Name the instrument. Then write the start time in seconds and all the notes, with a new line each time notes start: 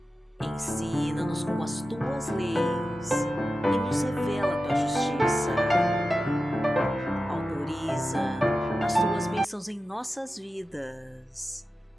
upright piano
0.40 D2
0.68 A2
0.93 D3
1.19 F3
1.47 A3
2.01 D2
2.28 A2
2.55 F3 B4
3.11 D3 C5
3.38 A2
3.64 G2 D4 B4
3.91 D3
4.17 B3
4.43 D5
4.70 D3 F5
4.95 B3 G5
5.20 D2 F4 A4
5.48 A2
5.57 D5
5.70 F5
5.75 F3
6.11 E5
6.26 D3
6.53 A2
6.64 D5
6.76 C2 C5
6.80 E4
7.07 G2
7.32 E3
7.88 C3 E5
8.15 G2 G5
8.41 D2 F4 D5
8.70 A2
8.81 F5
8.95 F3 A5
9.37 G5